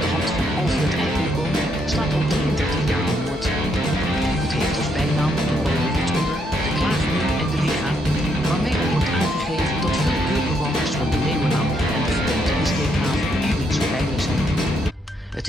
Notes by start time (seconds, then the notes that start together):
0.00 F1 F2, snare
0.20 A1 A2, snare
0.38 D1 D2, kick, crash
0.58 D1 D2, crash
0.67 C2 C3, kick
0.77 D1 D2 G4, snare, crash
0.87 D1 D2, kick
0.96 F1 F2 A4, crash
1.06 C2 C3, snare
1.15 C5, kick, crash
1.25 D1 D2
1.35 D5, crash
1.43 D1 D2
1.54 D1 D2, snare, crash
1.63 muted picked electric bass stroke, muted distorted electric guitar stroke
1.73 D1 D2, crash
1.92 D1 D2, kick, crash
2.02 D1 D2
2.11 D1 D2 C5, crash
2.21 D1 D2
2.30 D1 D2 A4, snare, crash
2.40 D1 D2
2.50 A4, crash
2.59 E1 E2, kick
2.69 crash
2.78 D1 D2
2.87 F1 F2, kick, crash
3.07 snare, crash
3.26 crash
3.45 D1 D2, kick, crash
3.64 D1 D2, crash
3.74 C2 C3, kick
3.83 D1 D2 F5, snare, crash
3.93 D1 D2, kick
4.03 F1 F2 G5, crash
4.13 C2 C3, snare
4.22 kick, crash
4.32 D1 D2
4.41 crash
4.52 D1 D2
4.60 D1 D2, snare, crash
4.71 muted distorted electric guitar stroke, muted picked electric bass stroke, snare
4.80 D1 D2 F5, crash
4.99 D1 D2 D5, kick, crash
5.09 D1 D2
5.18 D1 D2 D5, crash
5.29 D1 D2
5.37 D1 D2, snare, crash
5.47 D1 D2
5.56 crash
5.66 E1 E2, kick, snare
5.75 A5, crash
5.86 D1 D2
5.95 F1 F2 G5, kick, crash
6.14 C6, snare, crash
6.24 snare
6.33 A5, crash
6.52 D1 D2 G5, kick, crash
6.71 D1 D2 C6, crash
6.81 C2 C3, kick
6.90 D1 D2 D6, snare, crash
7.00 D1 D2, kick
7.10 F1 F2, crash
7.19 C2 C3
7.29 kick, crash
7.39 D1 D2
7.48 crash
7.58 D1 D2
7.67 D1 D2, snare, crash
7.77 muted picked electric bass stroke, muted distorted electric guitar stroke, snare
7.86 D1 D2, crash
8.05 D1 D2, kick, crash
8.16 D1 D2
8.25 D1 D2, crash
8.34 D1 D2
8.44 D1 D2, snare, crash
8.53 D1 D2
8.63 crash
8.72 E1 E2, kick
8.82 A5, crash
8.92 D1 D2
9.01 F1 F2 G5, kick, crash
9.20 C6, snare, crash
9.40 A5, crash
9.59 D1 D2 G5, kick, crash
9.78 D1 D2 C6, crash
9.88 C2 C3, kick
9.98 D1 D2 A5, snare, crash
10.07 D1 D2, kick
10.16 F1 F2, crash
10.26 C2 C3, snare
10.35 kick, crash
10.45 D1 D2
10.55 crash
10.65 D1 D2
10.74 D1 D2, snare, crash
10.84 muted distorted electric guitar stroke, muted picked electric bass stroke, snare
10.93 D1 D2 G5, crash
11.12 D1 D2, kick, crash
11.22 D1 D2
11.31 D1 D2, crash
11.42 D1 D2
11.50 D1 D2, snare, crash
11.60 D1 D2
11.69 F5, crash
11.79 E1 E2, kick, snare
11.88 A1 A2 D5, crash
12.07 A#1 A#2 F5, kick, crash
12.17 D1 D2
12.27 D5, snare, crash
12.45 F1 F2 D5, kick, crash
12.64 D1 D2, kick, crash
12.84 D1 D2, kick, crash
12.94 C2 C3, kick
13.03 D1 D2, snare, crash
13.13 D1 D2, kick
13.22 F1 F2, kick, crash
13.32 C2 C3, kick
13.42 crash
13.50 D1 D2, kick
13.61 crash
13.70 D1 D2, kick
13.79 D1 D2, snare, crash
13.90 muted distorted electric guitar stroke, muted picked electric bass stroke, snare
13.99 D1 D2, kick, crash
14.19 D1 D2, kick, crash
14.28 D1 D2, kick
14.38 D1 D2, kick, crash
14.47 D1 D2, kick
14.57 D1 D2, snare, crash
14.67 D1 D2, kick
14.76 crash
14.86 E1 E2, kick